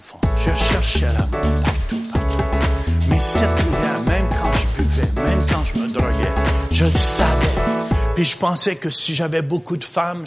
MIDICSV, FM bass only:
0, 0, Header, 1, 2, 480
1, 0, Start_track
1, 0, Key_signature, 3, "major"
1, 0, Tempo, 480000
1, 231, Time_signature, 4, 2, 24, 8
1, 10197, End_track
2, 0, Start_track
2, 0, Title_t, "FM bass"
2, 0, Program_c, 0, 39
2, 231, Note_on_c, 0, 33, 100
2, 538, Note_off_c, 0, 33, 0
2, 606, Note_on_c, 0, 33, 97
2, 898, Note_off_c, 0, 33, 0
2, 951, Note_on_c, 0, 38, 94
2, 1258, Note_off_c, 0, 38, 0
2, 1431, Note_on_c, 0, 38, 77
2, 1805, Note_on_c, 0, 26, 86
2, 1820, Note_off_c, 0, 38, 0
2, 1878, Note_off_c, 0, 26, 0
2, 2151, Note_on_c, 0, 37, 100
2, 2458, Note_off_c, 0, 37, 0
2, 2525, Note_on_c, 0, 37, 102
2, 2818, Note_off_c, 0, 37, 0
2, 2871, Note_on_c, 0, 40, 98
2, 3178, Note_off_c, 0, 40, 0
2, 3351, Note_on_c, 0, 40, 77
2, 3725, Note_on_c, 0, 28, 81
2, 3740, Note_off_c, 0, 40, 0
2, 3798, Note_off_c, 0, 28, 0
2, 4071, Note_on_c, 0, 33, 104
2, 4378, Note_off_c, 0, 33, 0
2, 4445, Note_on_c, 0, 33, 102
2, 4738, Note_off_c, 0, 33, 0
2, 4791, Note_on_c, 0, 38, 93
2, 5098, Note_off_c, 0, 38, 0
2, 5271, Note_on_c, 0, 38, 71
2, 5645, Note_on_c, 0, 26, 86
2, 5660, Note_off_c, 0, 38, 0
2, 5718, Note_off_c, 0, 26, 0
2, 5990, Note_on_c, 0, 37, 103
2, 6298, Note_off_c, 0, 37, 0
2, 6365, Note_on_c, 0, 37, 99
2, 6658, Note_off_c, 0, 37, 0
2, 6710, Note_on_c, 0, 40, 92
2, 7017, Note_off_c, 0, 40, 0
2, 7190, Note_on_c, 0, 35, 98
2, 7497, Note_off_c, 0, 35, 0
2, 7565, Note_on_c, 0, 28, 89
2, 7638, Note_off_c, 0, 28, 0
2, 7911, Note_on_c, 0, 33, 102
2, 8134, Note_off_c, 0, 33, 0
2, 10197, End_track
0, 0, End_of_file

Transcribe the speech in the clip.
fond. Je cherchais l'amour partout, partout. Mais cette lumière, même quand je buvais, même quand je me droguais, je le savais. Puis je pensais que si j'avais beaucoup de femmes,